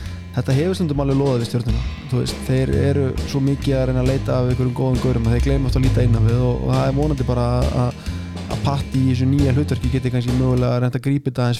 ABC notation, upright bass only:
X:1
M:4/4
L:1/8
Q:"Swing" 1/4=135
K:Ebm
V:1 name="Upright bass" clef=bass
F,,4 B,,,3 z | E,,2 D,,2 G,,2 E,,2 | B,,,2 A,,,2 E,,2 D,,2 | (3C,, A,,, G,,, A,,,2 B,,,2 C,,2 |
D,,2 E,,2 F,,2 (3A,, F,, D,, | G,,2 F,,2 E,, z D,,2 |]